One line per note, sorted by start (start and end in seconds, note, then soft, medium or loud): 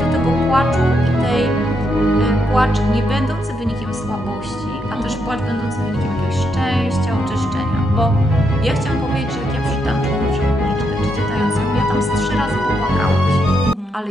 0.00 1.23 E3 medium
0.00 0.17 G#3 medium
0.00 1.16 G#3 medium
0.00 1.28 C#4 medium
0.00 0.17 D#4 medium
0.00 1.30 E4 medium
0.00 0.16 G#4 medium
0.00 0.14 C#5 medium
0.00 0.17 E5 medium
0.00 0.14 G#5 medium
0.15 0.66 E1 medium
0.15 0.66 E2 medium
0.15 0.36 E3 medium
0.15 0.54 E4 medium
0.15 0.34 C#5 medium
0.15 1.02 C#5 medium
0.15 0.57 E5 medium
0.15 1.01 G#5 medium
0.15 0.36 G#5 medium
0.35 0.54 G#3 medium
0.35 0.54 G#4 medium
0.35 0.55 E5 medium
0.54 0.72 E3 medium
0.54 0.73 D#4 loud
0.54 0.72 C#5 medium
0.54 0.72 D#5 medium
0.54 0.72 G#5 medium
0.73 1.24 E1 medium
0.73 1.24 E2 medium
0.73 0.94 G#3 medium
0.73 0.92 F#4 loud
0.73 0.92 G#4 medium
0.73 0.92 E5 medium
0.73 0.95 F#5 medium
0.92 1.12 E3 medium
0.92 1.11 G#4 medium
0.92 1.12 C#5 medium
0.92 1.12 G#5 medium
1.12 3.58 G#2 medium
1.12 1.28 G#3 medium
1.12 1.22 E4 medium
1.12 1.31 G#4 medium
1.12 1.31 E5 medium
1.12 1.32 E5 medium
1.17 4.43 G#3 medium
1.21 3.84 B3 medium
1.26 1.84 G#3 medium
1.26 4.62 D#4 soft
1.26 1.84 B4 medium
1.30 3.43 G#1 medium
1.30 3.42 G#2 medium
1.30 1.69 C#4 medium
1.30 1.84 B4 medium
1.30 1.68 C#5 medium
1.30 1.84 D#5 medium
1.30 1.84 G#5 medium
1.69 1.89 B3 medium
1.69 1.87 B4 medium
1.86 2.46 G#3 medium
1.86 2.28 D#4 medium
1.86 2.44 B4 medium
1.86 2.47 B4 medium
1.86 2.29 D#5 medium
1.86 2.45 G#5 medium
1.91 2.47 D#5 medium
2.27 2.47 A#3 medium
2.27 2.46 A#4 medium
2.46 3.44 G#3 medium
2.46 3.47 G#3 medium
2.46 3.44 G#4 medium
2.46 3.44 B4 medium
2.46 3.45 B4 medium
2.46 3.46 D#5 medium
2.46 3.01 G#5 medium
3.06 3.27 C#6 medium
3.25 3.45 B5 medium
3.46 3.65 G#5 soft
3.65 3.74 G#1 soft
3.65 3.73 G#2 soft
3.65 4.20 G#2 soft
3.65 4.82 G#2 soft
3.65 5.91 B2 soft
3.65 3.86 B3 soft
3.65 5.91 D#4 soft
3.65 4.20 G#4 soft
3.65 3.85 B4 soft
3.65 4.20 D#5 soft
3.65 3.83 D#5 soft
3.65 3.87 B5 soft
3.85 3.93 G#1 soft
3.85 3.93 G#2 soft
3.85 4.24 B3 soft
3.85 4.05 B3 soft
3.85 4.03 B4 soft
3.85 4.02 D#5 soft
3.85 4.05 C#6 soft
4.03 4.12 G#1 soft
4.03 4.11 G#2 soft
4.03 4.38 A#3 soft
4.03 4.24 B3 soft
4.03 4.22 B4 soft
4.03 4.21 D#5 soft
4.03 4.24 B5 soft
4.22 4.31 G#1 soft
4.22 4.31 G#2 soft
4.22 5.00 B3 soft
4.22 4.42 B3 soft
4.22 4.42 F#4 soft
4.22 4.41 B4 soft
4.22 4.40 D#5 soft
4.22 5.36 D#5 soft
4.22 5.38 A#5 soft
4.41 4.51 G#1 soft
4.41 4.51 G#2 soft
4.41 5.57 G#3 soft
4.41 4.62 B3 soft
4.41 4.64 E4 soft
4.41 4.62 B4 soft
4.41 4.61 D#5 soft
4.62 4.70 G#1 soft
4.62 4.70 G#2 soft
4.62 4.82 B3 soft
4.62 5.40 D#4 soft
4.62 5.77 D#4 soft
4.62 4.80 B4 soft
4.62 4.79 D#5 soft
4.80 4.90 G#1 soft
4.80 4.90 G#2 soft
4.80 5.97 G#2 soft
4.80 5.00 B3 soft
4.80 4.98 B4 soft
4.80 5.00 D#5 soft
4.99 5.09 G#1 soft
4.99 5.09 G#2 soft
4.99 5.39 B3 soft
4.99 5.19 B3 soft
4.99 5.18 B4 soft
4.99 5.19 D#5 soft
5.20 5.28 G#1 soft
5.20 5.27 G#2 soft
5.20 5.52 A#3 soft
5.20 5.38 B3 soft
5.20 5.38 B4 soft
5.20 5.38 D#5 soft
5.37 5.47 G#1 soft
5.37 5.46 G#2 soft
5.37 5.57 B3 soft
5.37 5.97 B3 soft
5.37 5.94 G#4 soft
5.37 5.96 B4 soft
5.37 5.58 B4 soft
5.37 5.94 G#5 soft
5.41 5.56 D#5 soft
5.57 5.66 G#1 soft
5.57 5.65 G#2 soft
5.57 5.97 G#3 soft
5.57 5.76 B3 soft
5.57 5.77 B4 soft
5.57 5.75 D#5 soft
5.76 5.85 G#1 soft
5.76 5.84 G#2 soft
5.76 5.95 B3 soft
5.76 5.97 D#4 soft
5.76 5.95 B4 soft
5.76 5.95 D#5 soft
5.94 6.04 F#1 medium
5.94 6.03 F#2 medium
5.94 7.14 F#2 soft
5.94 7.09 C#4 soft
5.94 6.14 C#4 soft
5.94 6.55 F#4 soft
5.94 6.13 A#4 soft
5.94 7.12 A#4 medium
5.94 7.11 C#5 medium
5.94 6.12 F#5 soft
5.94 6.54 A#5 soft
6.14 6.23 F#1 soft
6.14 6.22 F#2 medium
6.14 6.52 C#4 soft
6.14 6.33 C#4 soft
6.14 6.33 A#4 medium
6.14 6.31 F#5 soft
6.32 6.42 F#1 medium
6.32 6.41 F#2 medium
6.32 6.66 B3 soft
6.32 6.53 C#4 soft
6.32 6.52 A#4 soft
6.32 6.49 F#5 soft
6.50 6.62 F#1 medium
6.50 6.61 F#2 medium
6.50 6.71 C#4 soft
6.50 7.14 E4 medium
6.50 6.71 A#4 medium
6.50 6.70 F#5 soft
6.50 6.73 C#6 medium
6.71 6.81 F#1 soft
6.71 6.80 F#2 medium
6.71 7.13 A#3 soft
6.71 6.90 C#4 soft
6.71 6.89 A#4 soft
6.71 6.90 F#5 soft
6.71 6.92 B5 medium
6.90 7.01 F#1 soft
6.90 7.00 F#2 soft
6.90 7.11 C#4 soft
6.90 8.08 F#4 soft
6.90 7.10 A#4 soft
6.90 7.09 F#5 soft
6.90 7.12 A#5 soft
7.10 7.21 G#1 soft
7.10 8.31 G#2 soft
7.10 7.20 G#2 medium
7.10 7.19 G#2 soft
7.10 8.11 F#3 soft
7.10 8.11 C4 soft
7.10 7.32 C4 soft
7.10 8.11 D#4 soft
7.10 7.28 G#4 soft
7.10 8.09 D#5 soft
7.10 7.30 F#5 soft
7.10 8.10 C6 soft
7.20 7.26 G#2 soft
7.27 7.34 G#2 soft
7.27 7.49 G#4 soft
7.31 7.40 G#1 soft
7.31 7.40 G#2 soft
7.31 7.41 G#2 soft
7.31 7.69 C4 soft
7.31 7.50 C4 soft
7.31 7.48 F#5 soft
7.42 7.49 G#2 soft
7.49 7.60 G#1 soft
7.49 7.56 G#2 soft
7.49 7.59 G#2 soft
7.49 7.85 A3 soft
7.49 7.70 C4 soft
7.49 7.69 G#4 soft
7.49 7.70 F#5 soft
7.57 7.64 G#2 soft
7.65 7.72 G#2 soft
7.70 7.80 G#1 soft
7.70 7.79 G#2 soft
7.70 7.80 G#2 soft
7.70 8.31 C4 soft
7.70 7.90 C4 soft
7.70 7.90 G#4 soft
7.70 7.90 F#5 soft
7.82 7.88 G#2 soft
7.89 8.00 G#1 soft
7.89 7.96 G#2 soft
7.89 7.99 G#2 soft
7.89 8.40 G#3 soft
7.89 8.10 C4 soft
7.89 8.09 G#4 soft
7.89 8.11 F#5 soft
7.97 8.04 G#2 medium
8.05 8.11 G#2 medium
8.09 8.20 G#1 soft
8.09 8.19 G#2 soft
8.09 8.19 G#2 medium
8.09 8.30 C4 soft
8.09 8.31 F#4 soft
8.09 8.28 G#4 soft
8.09 8.31 F#5 soft
8.20 8.27 G#2 medium
8.29 8.39 C#2 medium
8.29 9.45 C#3 medium
8.29 8.38 C#3 medium
8.29 8.39 E3 medium
8.29 8.39 C#4 medium
8.29 8.66 E4 medium
8.29 8.38 E4 soft
8.29 8.37 G#4 medium
8.29 8.71 E5 medium
8.29 8.66 E5 medium
8.41 9.27 G#3 soft
8.48 8.58 C#2 soft
8.48 8.58 C#3 soft
8.48 8.58 E3 soft
8.48 8.58 C#4 soft
8.48 8.56 E4 soft
8.48 8.56 G#4 soft
8.48 9.06 G#4 soft
8.60 9.17 C#4 soft
8.67 8.76 C#2 soft
8.67 8.76 C#3 medium
8.67 8.77 E3 soft
8.67 8.77 C#4 soft
8.67 8.75 E4 soft
8.67 8.75 G#4 soft
8.67 8.88 A4 medium
8.67 8.88 C#5 soft
8.67 8.88 A5 medium
8.67 8.86 A5 medium
8.79 8.97 G#5 soft
8.87 8.96 C#2 medium
8.87 8.96 C#3 medium
8.87 8.97 E3 soft
8.87 8.96 C#4 soft
8.87 8.95 E4 medium
8.87 9.42 E4 medium
8.87 9.26 G#4 medium
8.87 8.95 G#4 soft
8.87 9.82 C#5 soft
8.87 9.25 G#5 medium
8.87 9.27 G#5 medium
8.98 9.91 G#5 soft
9.08 9.16 C#2 medium
9.08 9.15 C#3 medium
9.08 9.16 E3 soft
9.08 9.16 C#4 soft
9.08 9.16 E4 soft
9.08 9.63 G#4 soft
9.08 9.16 G#4 soft
9.18 9.36 C#4 soft
9.26 9.34 C#2 medium
9.26 9.34 C#3 soft
9.26 9.34 E3 soft
9.26 9.54 G#3 soft
9.26 9.34 C#4 soft
9.26 9.34 E4 soft
9.26 9.46 F#4 medium
9.26 9.34 G#4 soft
9.26 9.46 F#5 medium
9.26 9.48 F#5 medium
9.37 9.72 C#4 soft
9.44 9.52 C#2 medium
9.44 9.53 C#3 medium
9.44 10.62 C#3 medium
9.44 9.53 E3 soft
9.44 9.53 C#4 medium
9.44 9.54 E4 medium
9.44 9.81 G#4 medium
9.44 9.54 G#4 soft
9.44 11.14 G#4 medium
9.44 9.83 G#5 medium
9.55 10.40 G#3 soft
9.64 9.72 C#2 medium
9.64 9.72 C#3 medium
9.64 9.73 E3 soft
9.64 9.73 C#4 soft
9.64 9.73 E4 soft
9.64 10.20 G#4 soft
9.64 9.73 G#4 soft
9.73 10.30 C#4 soft
9.82 9.91 C#2 soft
9.82 9.91 C#3 medium
9.82 9.92 E3 soft
9.82 9.91 C#4 soft
9.82 9.91 E4 soft
9.82 9.91 G#4 medium
9.82 9.91 G#4 soft
9.82 10.02 C#5 soft
9.82 10.00 G#5 medium
9.82 10.03 G#5 medium
10.00 10.10 C#2 medium
10.00 10.10 C#3 medium
10.00 10.12 E3 soft
10.00 10.12 C#4 soft
10.00 10.10 E4 medium
10.00 10.42 F#4 medium
10.00 10.11 G#4 medium
10.00 10.62 C#5 soft
10.00 10.38 F#5 medium
10.00 10.41 F#5 medium
10.12 11.16 G#5 soft
10.20 10.28 C#2 medium
10.20 10.29 C#3 medium
10.20 10.29 E3 soft
10.20 10.29 C#4 soft
10.20 10.29 E4 soft
10.20 10.29 G#4 soft
10.20 10.88 G#4 soft
10.31 10.50 C#4 soft
10.39 10.48 C#2 medium
10.39 10.49 C#3 soft
10.39 10.49 E3 soft
10.39 12.90 G#3 soft
10.39 10.49 C#4 soft
10.39 10.48 E4 medium
10.39 10.60 E4 medium
10.39 10.48 G#4 medium
10.39 10.58 E5 medium
10.39 10.48 E5 medium
10.51 10.62 C#4 soft
10.58 10.67 G#1 medium
10.58 11.73 G#2 medium
10.58 10.68 G#2 medium
10.58 10.68 D#3 medium
10.58 10.66 B3 medium
10.58 10.68 B3 medium
10.58 10.66 G#4 medium
10.58 10.98 G#4 medium
10.58 10.96 G#5 medium
10.58 10.97 G#5 medium
10.69 11.55 D#3 soft
10.77 10.86 G#1 soft
10.77 10.87 G#2 medium
10.77 10.87 D#3 medium
10.77 10.85 B3 medium
10.77 10.86 B3 medium
10.77 11.46 D#4 soft
10.77 10.85 G#4 medium
10.89 11.36 G#4 soft
10.96 11.05 G#1 medium
10.96 11.06 G#2 medium
10.96 11.06 D#3 soft
10.96 11.04 B3 soft
10.96 11.06 B3 soft
10.96 11.04 G#4 soft
10.96 12.11 B4 medium
10.96 11.17 C#5 medium
10.96 11.16 C#6 medium
10.96 11.17 C#6 medium
11.08 11.26 D#5 medium
11.15 11.24 G#1 medium
11.15 11.25 G#2 medium
11.15 11.25 D#3 medium
11.15 11.23 B3 medium
11.15 11.25 B3 medium
11.15 11.23 G#4 medium
11.15 12.29 G#4 medium
11.15 11.55 B4 medium
11.15 12.30 G#5 medium
11.15 11.57 B5 medium
11.15 11.56 B5 medium
11.28 12.21 D#5 medium
11.36 11.44 G#1 medium
11.36 11.44 G#2 medium
11.36 11.44 D#3 medium
11.36 11.44 B3 medium
11.36 11.44 G#4 medium
11.36 12.03 G#4 medium
11.47 11.93 D#4 medium
11.54 11.63 G#1 medium
11.54 11.63 G#2 medium
11.54 11.63 D#3 medium
11.54 11.83 D#3 soft
11.54 11.63 B3 medium
11.54 11.63 B3 soft
11.54 11.63 G#4 medium
11.54 11.74 A4 medium
11.54 11.74 A5 medium
11.65 12.79 B3 soft
11.72 11.82 G#1 medium
11.72 12.90 G#2 medium
11.72 11.82 G#2 medium
11.72 11.83 D#3 medium
11.72 11.80 B3 medium
11.72 11.82 B3 medium
11.72 11.80 G#4 medium
11.72 12.12 B4 medium
11.72 12.08 B5 medium
11.72 12.12 B5 medium
11.84 12.68 D#3 soft
11.92 12.02 G#1 medium
11.92 12.01 G#2 medium
11.92 12.00 D#3 medium
11.92 12.00 B3 medium
11.92 12.58 D#4 medium
11.92 12.00 G#4 medium
12.04 12.49 G#4 soft
12.09 12.20 G#1 medium
12.09 12.20 G#2 medium
12.09 12.20 D#3 soft
12.09 12.19 B3 medium
12.09 12.20 B3 soft
12.09 12.19 G#4 medium
12.09 12.90 B4 medium
12.09 12.31 B4 medium
12.09 12.17 B5 medium
12.09 12.30 B5 medium
12.22 12.38 D#5 medium
12.29 12.39 G#1 medium
12.29 12.39 G#2 medium
12.29 12.38 D#3 medium
12.29 12.37 B3 medium
12.29 12.39 B3 medium
12.29 12.37 G#4 medium
12.29 12.87 B4 medium
12.29 12.50 B4 medium
12.29 12.90 G#5 medium
12.29 12.86 B5 medium
12.40 12.89 D#5 medium
12.49 12.58 G#1 medium
12.49 12.58 G#2 medium
12.49 12.58 D#3 medium
12.49 12.57 B3 medium
12.49 12.58 B3 medium
12.49 12.69 F#4 medium
12.49 12.57 G#4 medium
12.49 12.90 G#4 medium
12.59 12.89 D#4 medium
12.69 12.77 G#1 medium
12.69 12.77 G#2 medium
12.69 12.77 D#3 medium
12.69 12.90 D#3 soft
12.69 12.77 B3 medium
12.69 12.77 G#4 medium
12.69 12.89 G#4 medium
12.80 12.90 B3 soft
12.86 12.97 F#1 medium
12.86 13.73 F#2 medium
12.86 12.96 F#2 medium
12.86 12.97 F#3 medium
12.86 12.97 A3 medium
12.86 12.96 C#4 medium
12.86 12.95 A4 medium
12.86 13.08 A4 medium
12.86 13.46 C#5 medium
12.86 13.45 C#6 loud
12.86 13.44 C#6 medium
12.98 13.73 C#3 soft
13.07 13.15 F#1 medium
13.07 13.15 F#2 medium
13.07 13.16 F#3 medium
13.07 13.16 A3 medium
13.07 13.15 C#4 medium
13.07 13.73 F#4 medium
13.07 13.27 G#4 medium
13.07 13.16 A4 medium
13.18 13.63 A4 medium
13.26 13.35 F#1 medium
13.26 13.35 F#2 medium
13.26 13.34 F#3 medium
13.26 13.35 A3 medium
13.26 13.34 C#4 medium
13.26 13.34 A4 medium
13.26 13.46 A4 medium
13.26 13.73 C#5 medium
13.36 13.54 F#5 medium
13.44 13.55 F#1 medium
13.44 13.53 F#2 medium
13.44 13.54 F#3 medium
13.44 13.54 A3 medium
13.44 13.54 C#4 medium
13.44 13.54 A4 medium
13.44 13.65 B4 medium
13.44 13.73 D#5 medium
13.44 13.73 A5 medium
13.44 13.73 D#6 medium
13.44 13.73 D#6 loud
13.55 13.73 F#5 medium
13.64 13.73 F#1 medium
13.64 13.73 F#2 medium
13.64 13.73 F#3 medium
13.64 13.73 A3 medium
13.64 13.72 C#4 medium
13.64 13.72 A4 medium
13.64 13.73 A4 medium